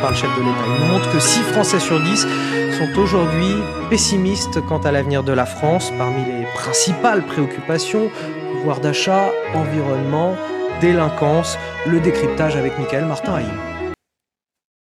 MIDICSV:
0, 0, Header, 1, 5, 480
1, 0, Start_track
1, 0, Key_signature, 5, "major"
1, 0, Tempo, 421348
1, 482, Time_signature, 3, 2, 24, 8
1, 3841, Tempo, 437637
1, 7681, Tempo, 424929
1, 15663, End_track
2, 0, Start_track
2, 0, Title_t, "Violin"
2, 0, Program_c, 0, 40
2, 19, Note_on_c, 0, 87, 127
2, 247, Note_off_c, 0, 87, 0
2, 262, Note_on_c, 0, 85, 112
2, 487, Note_off_c, 0, 85, 0
2, 495, Note_on_c, 0, 83, 112
2, 607, Note_off_c, 0, 83, 0
2, 624, Note_on_c, 0, 85, 101
2, 723, Note_on_c, 0, 87, 127
2, 740, Note_off_c, 0, 85, 0
2, 1093, Note_on_c, 0, 88, 117
2, 1110, Note_off_c, 0, 87, 0
2, 1199, Note_off_c, 0, 88, 0
2, 1206, Note_on_c, 0, 87, 110
2, 1433, Note_on_c, 0, 92, 124
2, 1450, Note_off_c, 0, 87, 0
2, 1684, Note_on_c, 0, 90, 102
2, 1701, Note_off_c, 0, 92, 0
2, 1907, Note_off_c, 0, 90, 0
2, 1914, Note_on_c, 0, 85, 100
2, 2035, Note_off_c, 0, 85, 0
2, 2040, Note_on_c, 0, 87, 107
2, 2158, Note_off_c, 0, 87, 0
2, 2168, Note_on_c, 0, 88, 115
2, 2504, Note_off_c, 0, 88, 0
2, 2511, Note_on_c, 0, 90, 103
2, 2560, Note_off_c, 0, 90, 0
2, 2629, Note_on_c, 0, 88, 106
2, 2720, Note_off_c, 0, 88, 0
2, 2866, Note_on_c, 0, 94, 112
2, 3104, Note_on_c, 0, 92, 99
2, 3121, Note_off_c, 0, 94, 0
2, 3363, Note_on_c, 0, 83, 107
2, 3380, Note_off_c, 0, 92, 0
2, 3474, Note_on_c, 0, 85, 90
2, 3491, Note_off_c, 0, 83, 0
2, 3606, Note_on_c, 0, 87, 107
2, 3623, Note_off_c, 0, 85, 0
2, 3962, Note_off_c, 0, 87, 0
2, 3971, Note_on_c, 0, 88, 79
2, 4081, Note_off_c, 0, 88, 0
2, 4087, Note_on_c, 0, 87, 81
2, 4315, Note_off_c, 0, 87, 0
2, 4321, Note_on_c, 0, 85, 87
2, 4368, Note_off_c, 0, 85, 0
2, 4453, Note_on_c, 0, 83, 64
2, 4497, Note_off_c, 0, 83, 0
2, 4570, Note_on_c, 0, 82, 73
2, 4792, Note_off_c, 0, 82, 0
2, 4799, Note_on_c, 0, 83, 68
2, 5751, Note_off_c, 0, 83, 0
2, 6267, Note_on_c, 0, 75, 50
2, 6374, Note_on_c, 0, 78, 52
2, 6391, Note_off_c, 0, 75, 0
2, 6494, Note_on_c, 0, 83, 54
2, 6511, Note_off_c, 0, 78, 0
2, 6608, Note_on_c, 0, 87, 48
2, 6624, Note_off_c, 0, 83, 0
2, 6735, Note_on_c, 0, 83, 52
2, 6752, Note_off_c, 0, 87, 0
2, 6844, Note_on_c, 0, 78, 47
2, 6861, Note_off_c, 0, 83, 0
2, 6971, Note_on_c, 0, 75, 43
2, 6988, Note_off_c, 0, 78, 0
2, 7072, Note_on_c, 0, 78, 48
2, 7089, Note_off_c, 0, 75, 0
2, 7200, Note_on_c, 0, 83, 55
2, 7217, Note_off_c, 0, 78, 0
2, 7317, Note_on_c, 0, 87, 49
2, 7334, Note_off_c, 0, 83, 0
2, 7444, Note_on_c, 0, 83, 49
2, 7461, Note_off_c, 0, 87, 0
2, 7558, Note_on_c, 0, 78, 47
2, 7574, Note_off_c, 0, 83, 0
2, 7670, Note_off_c, 0, 78, 0
2, 7676, Note_on_c, 0, 78, 51
2, 7805, Note_on_c, 0, 82, 49
2, 7822, Note_off_c, 0, 78, 0
2, 7918, Note_on_c, 0, 85, 57
2, 7935, Note_off_c, 0, 82, 0
2, 8037, Note_on_c, 0, 88, 50
2, 8054, Note_off_c, 0, 85, 0
2, 8166, Note_on_c, 0, 85, 51
2, 8183, Note_off_c, 0, 88, 0
2, 8287, Note_on_c, 0, 82, 51
2, 8304, Note_off_c, 0, 85, 0
2, 8410, Note_on_c, 0, 78, 46
2, 8427, Note_off_c, 0, 82, 0
2, 8532, Note_on_c, 0, 82, 46
2, 8548, Note_off_c, 0, 78, 0
2, 8659, Note_on_c, 0, 85, 53
2, 8676, Note_off_c, 0, 82, 0
2, 8789, Note_on_c, 0, 88, 49
2, 8806, Note_off_c, 0, 85, 0
2, 8917, Note_on_c, 0, 85, 45
2, 8934, Note_off_c, 0, 88, 0
2, 9034, Note_on_c, 0, 82, 47
2, 9051, Note_off_c, 0, 85, 0
2, 9134, Note_off_c, 0, 82, 0
2, 9141, Note_on_c, 0, 71, 52
2, 9271, Note_on_c, 0, 75, 51
2, 9288, Note_off_c, 0, 71, 0
2, 9406, Note_on_c, 0, 78, 56
2, 9423, Note_off_c, 0, 75, 0
2, 9509, Note_on_c, 0, 83, 50
2, 9526, Note_off_c, 0, 78, 0
2, 9632, Note_on_c, 0, 78, 49
2, 9649, Note_off_c, 0, 83, 0
2, 9737, Note_on_c, 0, 75, 54
2, 9754, Note_off_c, 0, 78, 0
2, 9877, Note_on_c, 0, 71, 51
2, 9894, Note_off_c, 0, 75, 0
2, 9989, Note_on_c, 0, 75, 49
2, 10006, Note_off_c, 0, 71, 0
2, 10103, Note_on_c, 0, 78, 53
2, 10120, Note_off_c, 0, 75, 0
2, 10217, Note_on_c, 0, 83, 52
2, 10234, Note_off_c, 0, 78, 0
2, 10337, Note_on_c, 0, 78, 53
2, 10354, Note_off_c, 0, 83, 0
2, 10458, Note_on_c, 0, 75, 50
2, 10475, Note_off_c, 0, 78, 0
2, 10555, Note_off_c, 0, 75, 0
2, 10562, Note_on_c, 0, 71, 53
2, 10696, Note_on_c, 0, 75, 60
2, 10713, Note_off_c, 0, 71, 0
2, 10824, Note_on_c, 0, 80, 66
2, 10841, Note_off_c, 0, 75, 0
2, 10946, Note_on_c, 0, 83, 48
2, 10963, Note_off_c, 0, 80, 0
2, 11035, Note_on_c, 0, 80, 61
2, 11052, Note_off_c, 0, 83, 0
2, 11161, Note_on_c, 0, 75, 56
2, 11178, Note_off_c, 0, 80, 0
2, 11292, Note_on_c, 0, 71, 54
2, 11309, Note_off_c, 0, 75, 0
2, 11405, Note_on_c, 0, 75, 58
2, 11422, Note_off_c, 0, 71, 0
2, 11529, Note_on_c, 0, 80, 54
2, 11546, Note_off_c, 0, 75, 0
2, 11642, Note_on_c, 0, 83, 55
2, 11658, Note_off_c, 0, 80, 0
2, 11776, Note_on_c, 0, 80, 59
2, 11793, Note_off_c, 0, 83, 0
2, 11882, Note_on_c, 0, 75, 59
2, 11899, Note_off_c, 0, 80, 0
2, 11996, Note_off_c, 0, 75, 0
2, 12003, Note_on_c, 0, 71, 62
2, 12116, Note_on_c, 0, 76, 62
2, 12133, Note_off_c, 0, 71, 0
2, 12236, Note_on_c, 0, 80, 61
2, 12253, Note_off_c, 0, 76, 0
2, 12358, Note_on_c, 0, 83, 53
2, 12375, Note_off_c, 0, 80, 0
2, 12477, Note_on_c, 0, 80, 65
2, 12494, Note_off_c, 0, 83, 0
2, 12602, Note_on_c, 0, 76, 53
2, 12619, Note_off_c, 0, 80, 0
2, 12716, Note_on_c, 0, 71, 59
2, 12733, Note_off_c, 0, 76, 0
2, 12829, Note_on_c, 0, 76, 54
2, 12846, Note_off_c, 0, 71, 0
2, 12948, Note_on_c, 0, 80, 59
2, 12965, Note_off_c, 0, 76, 0
2, 13078, Note_on_c, 0, 83, 53
2, 13095, Note_off_c, 0, 80, 0
2, 13195, Note_on_c, 0, 80, 54
2, 13211, Note_off_c, 0, 83, 0
2, 13309, Note_on_c, 0, 76, 61
2, 13326, Note_off_c, 0, 80, 0
2, 13431, Note_off_c, 0, 76, 0
2, 13436, Note_on_c, 0, 76, 64
2, 13535, Note_on_c, 0, 80, 57
2, 13552, Note_off_c, 0, 76, 0
2, 13659, Note_on_c, 0, 85, 65
2, 13676, Note_off_c, 0, 80, 0
2, 13783, Note_on_c, 0, 88, 55
2, 13800, Note_off_c, 0, 85, 0
2, 13901, Note_on_c, 0, 85, 65
2, 13918, Note_off_c, 0, 88, 0
2, 14030, Note_on_c, 0, 80, 56
2, 14047, Note_off_c, 0, 85, 0
2, 14132, Note_on_c, 0, 76, 55
2, 14149, Note_off_c, 0, 80, 0
2, 14260, Note_on_c, 0, 80, 54
2, 14277, Note_off_c, 0, 76, 0
2, 14379, Note_on_c, 0, 85, 61
2, 14396, Note_off_c, 0, 80, 0
2, 14504, Note_on_c, 0, 88, 55
2, 14521, Note_off_c, 0, 85, 0
2, 14617, Note_on_c, 0, 85, 54
2, 14634, Note_off_c, 0, 88, 0
2, 14751, Note_on_c, 0, 80, 59
2, 14768, Note_off_c, 0, 85, 0
2, 14855, Note_off_c, 0, 80, 0
2, 14862, Note_on_c, 0, 73, 57
2, 14995, Note_on_c, 0, 76, 57
2, 15012, Note_off_c, 0, 73, 0
2, 15121, Note_on_c, 0, 80, 56
2, 15138, Note_off_c, 0, 76, 0
2, 15239, Note_on_c, 0, 85, 51
2, 15256, Note_off_c, 0, 80, 0
2, 15362, Note_on_c, 0, 80, 56
2, 15378, Note_off_c, 0, 85, 0
2, 15478, Note_on_c, 0, 76, 51
2, 15495, Note_off_c, 0, 80, 0
2, 15613, Note_on_c, 0, 73, 44
2, 15630, Note_off_c, 0, 76, 0
2, 15663, Note_off_c, 0, 73, 0
2, 15663, End_track
3, 0, Start_track
3, 0, Title_t, "Violin"
3, 0, Program_c, 1, 40
3, 241, Note_on_c, 1, 68, 79
3, 332, Note_off_c, 1, 68, 0
3, 490, Note_on_c, 1, 71, 94
3, 1876, Note_off_c, 1, 71, 0
3, 1921, Note_on_c, 1, 70, 81
3, 2860, Note_off_c, 1, 70, 0
3, 2880, Note_on_c, 1, 70, 76
3, 3353, Note_off_c, 1, 70, 0
3, 3360, Note_on_c, 1, 71, 65
3, 4302, Note_on_c, 1, 68, 56
3, 4319, Note_off_c, 1, 71, 0
3, 4543, Note_on_c, 1, 70, 50
3, 4559, Note_off_c, 1, 68, 0
3, 4785, Note_off_c, 1, 70, 0
3, 4791, Note_on_c, 1, 71, 51
3, 5224, Note_off_c, 1, 71, 0
3, 5277, Note_on_c, 1, 71, 48
3, 5365, Note_off_c, 1, 71, 0
3, 5513, Note_on_c, 1, 73, 63
3, 5601, Note_off_c, 1, 73, 0
3, 5756, Note_on_c, 1, 75, 69
3, 5995, Note_off_c, 1, 75, 0
3, 6002, Note_on_c, 1, 76, 61
3, 6242, Note_off_c, 1, 76, 0
3, 6254, Note_on_c, 1, 78, 74
3, 7165, Note_off_c, 1, 78, 0
3, 7213, Note_on_c, 1, 75, 58
3, 7674, Note_off_c, 1, 75, 0
3, 7680, Note_on_c, 1, 76, 60
3, 8149, Note_off_c, 1, 76, 0
3, 8156, Note_on_c, 1, 73, 57
3, 8644, Note_on_c, 1, 70, 62
3, 8661, Note_off_c, 1, 73, 0
3, 9607, Note_off_c, 1, 70, 0
3, 9614, Note_on_c, 1, 71, 59
3, 10092, Note_on_c, 1, 75, 71
3, 10109, Note_off_c, 1, 71, 0
3, 10549, Note_off_c, 1, 75, 0
3, 10555, Note_on_c, 1, 73, 66
3, 11047, Note_on_c, 1, 71, 65
3, 11064, Note_off_c, 1, 73, 0
3, 11509, Note_off_c, 1, 71, 0
3, 11516, Note_on_c, 1, 75, 71
3, 11991, Note_on_c, 1, 76, 71
3, 12008, Note_off_c, 1, 75, 0
3, 12950, Note_off_c, 1, 76, 0
3, 12966, Note_on_c, 1, 71, 70
3, 13428, Note_off_c, 1, 71, 0
3, 13437, Note_on_c, 1, 73, 74
3, 13903, Note_off_c, 1, 73, 0
3, 13911, Note_on_c, 1, 78, 78
3, 14390, Note_on_c, 1, 76, 66
3, 14407, Note_off_c, 1, 78, 0
3, 14853, Note_off_c, 1, 76, 0
3, 14860, Note_on_c, 1, 76, 70
3, 15663, Note_off_c, 1, 76, 0
3, 15663, End_track
4, 0, Start_track
4, 0, Title_t, "Viola"
4, 0, Program_c, 2, 41
4, 248, Note_on_c, 2, 61, 104
4, 469, Note_off_c, 2, 61, 0
4, 475, Note_on_c, 2, 59, 123
4, 600, Note_on_c, 2, 61, 87
4, 617, Note_off_c, 2, 59, 0
4, 704, Note_off_c, 2, 61, 0
4, 711, Note_on_c, 2, 63, 98
4, 1068, Note_off_c, 2, 63, 0
4, 1076, Note_on_c, 2, 64, 94
4, 1200, Note_on_c, 2, 63, 101
4, 1217, Note_off_c, 2, 64, 0
4, 1429, Note_on_c, 2, 68, 121
4, 1446, Note_off_c, 2, 63, 0
4, 1676, Note_on_c, 2, 66, 100
4, 1693, Note_off_c, 2, 68, 0
4, 1911, Note_off_c, 2, 66, 0
4, 1917, Note_on_c, 2, 61, 111
4, 2036, Note_off_c, 2, 61, 0
4, 2042, Note_on_c, 2, 63, 88
4, 2090, Note_off_c, 2, 63, 0
4, 2160, Note_on_c, 2, 64, 94
4, 2512, Note_off_c, 2, 64, 0
4, 2522, Note_on_c, 2, 66, 84
4, 2569, Note_off_c, 2, 66, 0
4, 2626, Note_on_c, 2, 64, 89
4, 2717, Note_off_c, 2, 64, 0
4, 2860, Note_on_c, 2, 70, 106
4, 2951, Note_off_c, 2, 70, 0
4, 3096, Note_on_c, 2, 68, 90
4, 3187, Note_off_c, 2, 68, 0
4, 3344, Note_on_c, 2, 59, 82
4, 3395, Note_off_c, 2, 59, 0
4, 3458, Note_on_c, 2, 61, 70
4, 3578, Note_off_c, 2, 61, 0
4, 3585, Note_on_c, 2, 63, 86
4, 3941, Note_off_c, 2, 63, 0
4, 3947, Note_on_c, 2, 64, 67
4, 4068, Note_on_c, 2, 63, 74
4, 4085, Note_off_c, 2, 64, 0
4, 4307, Note_on_c, 2, 61, 75
4, 4323, Note_off_c, 2, 63, 0
4, 4425, Note_on_c, 2, 59, 58
4, 4442, Note_off_c, 2, 61, 0
4, 4539, Note_on_c, 2, 58, 61
4, 4555, Note_off_c, 2, 59, 0
4, 4778, Note_off_c, 2, 58, 0
4, 4784, Note_on_c, 2, 59, 60
4, 5744, Note_off_c, 2, 59, 0
4, 6260, Note_on_c, 2, 63, 84
4, 6387, Note_on_c, 2, 64, 63
4, 6403, Note_off_c, 2, 63, 0
4, 6496, Note_off_c, 2, 64, 0
4, 6502, Note_on_c, 2, 66, 74
4, 6851, Note_off_c, 2, 66, 0
4, 6860, Note_on_c, 2, 68, 70
4, 6967, Note_off_c, 2, 68, 0
4, 6973, Note_on_c, 2, 66, 71
4, 7061, Note_off_c, 2, 66, 0
4, 7201, Note_on_c, 2, 71, 89
4, 7432, Note_off_c, 2, 71, 0
4, 7439, Note_on_c, 2, 70, 77
4, 7675, Note_off_c, 2, 70, 0
4, 7681, Note_on_c, 2, 68, 84
4, 7802, Note_off_c, 2, 68, 0
4, 7816, Note_on_c, 2, 66, 70
4, 7929, Note_off_c, 2, 66, 0
4, 7934, Note_on_c, 2, 64, 81
4, 8182, Note_on_c, 2, 68, 84
4, 8199, Note_off_c, 2, 64, 0
4, 8304, Note_on_c, 2, 66, 60
4, 8321, Note_off_c, 2, 68, 0
4, 8418, Note_on_c, 2, 64, 75
4, 8435, Note_off_c, 2, 66, 0
4, 8657, Note_on_c, 2, 66, 88
4, 8674, Note_off_c, 2, 64, 0
4, 8901, Note_on_c, 2, 64, 75
4, 8918, Note_off_c, 2, 66, 0
4, 9127, Note_on_c, 2, 63, 80
4, 9144, Note_off_c, 2, 64, 0
4, 9250, Note_off_c, 2, 63, 0
4, 9261, Note_on_c, 2, 64, 63
4, 9308, Note_off_c, 2, 64, 0
4, 9386, Note_on_c, 2, 66, 80
4, 9741, Note_on_c, 2, 68, 77
4, 9758, Note_off_c, 2, 66, 0
4, 9854, Note_off_c, 2, 68, 0
4, 9861, Note_on_c, 2, 66, 77
4, 10087, Note_on_c, 2, 71, 98
4, 10103, Note_off_c, 2, 66, 0
4, 10331, Note_on_c, 2, 70, 90
4, 10348, Note_off_c, 2, 71, 0
4, 10580, Note_on_c, 2, 68, 94
4, 10597, Note_off_c, 2, 70, 0
4, 10691, Note_on_c, 2, 64, 79
4, 10708, Note_off_c, 2, 68, 0
4, 10819, Note_on_c, 2, 63, 72
4, 10835, Note_off_c, 2, 64, 0
4, 11047, Note_off_c, 2, 63, 0
4, 11053, Note_on_c, 2, 64, 85
4, 11101, Note_off_c, 2, 64, 0
4, 11170, Note_on_c, 2, 63, 75
4, 11218, Note_off_c, 2, 63, 0
4, 11281, Note_on_c, 2, 61, 70
4, 11518, Note_off_c, 2, 61, 0
4, 11531, Note_on_c, 2, 63, 97
4, 11761, Note_on_c, 2, 66, 95
4, 11778, Note_off_c, 2, 63, 0
4, 11991, Note_on_c, 2, 68, 89
4, 12008, Note_off_c, 2, 66, 0
4, 12359, Note_on_c, 2, 75, 91
4, 12376, Note_off_c, 2, 68, 0
4, 12713, Note_on_c, 2, 73, 85
4, 12730, Note_off_c, 2, 75, 0
4, 12952, Note_on_c, 2, 71, 94
4, 12969, Note_off_c, 2, 73, 0
4, 13430, Note_off_c, 2, 71, 0
4, 13442, Note_on_c, 2, 70, 98
4, 13795, Note_on_c, 2, 68, 87
4, 13812, Note_off_c, 2, 70, 0
4, 13923, Note_on_c, 2, 70, 90
4, 13940, Note_off_c, 2, 68, 0
4, 14259, Note_off_c, 2, 70, 0
4, 14265, Note_on_c, 2, 68, 73
4, 14619, Note_off_c, 2, 68, 0
4, 14864, Note_on_c, 2, 61, 97
4, 14914, Note_off_c, 2, 61, 0
4, 14988, Note_on_c, 2, 63, 71
4, 15038, Note_off_c, 2, 63, 0
4, 15103, Note_on_c, 2, 64, 84
4, 15493, Note_on_c, 2, 66, 71
4, 15510, Note_off_c, 2, 64, 0
4, 15593, Note_on_c, 2, 64, 77
4, 15610, Note_off_c, 2, 66, 0
4, 15663, Note_off_c, 2, 64, 0
4, 15663, End_track
5, 0, Start_track
5, 0, Title_t, "Cello"
5, 0, Program_c, 3, 42
5, 1, Note_on_c, 3, 47, 96
5, 425, Note_off_c, 3, 47, 0
5, 484, Note_on_c, 3, 47, 106
5, 1442, Note_on_c, 3, 51, 87
5, 1459, Note_off_c, 3, 47, 0
5, 1918, Note_off_c, 3, 51, 0
5, 1925, Note_on_c, 3, 49, 90
5, 3336, Note_off_c, 3, 49, 0
5, 3363, Note_on_c, 3, 39, 82
5, 4318, Note_on_c, 3, 40, 70
5, 4335, Note_off_c, 3, 39, 0
5, 4802, Note_on_c, 3, 42, 63
5, 4819, Note_off_c, 3, 40, 0
5, 6032, Note_off_c, 3, 42, 0
5, 6262, Note_on_c, 3, 47, 70
5, 6657, Note_off_c, 3, 47, 0
5, 7684, Note_on_c, 3, 49, 66
5, 8088, Note_off_c, 3, 49, 0
5, 9143, Note_on_c, 3, 51, 64
5, 9540, Note_off_c, 3, 51, 0
5, 10581, Note_on_c, 3, 44, 63
5, 10976, Note_off_c, 3, 44, 0
5, 12010, Note_on_c, 3, 40, 72
5, 12406, Note_off_c, 3, 40, 0
5, 13435, Note_on_c, 3, 37, 74
5, 13832, Note_off_c, 3, 37, 0
5, 14876, Note_on_c, 3, 40, 68
5, 15280, Note_off_c, 3, 40, 0
5, 15663, End_track
0, 0, End_of_file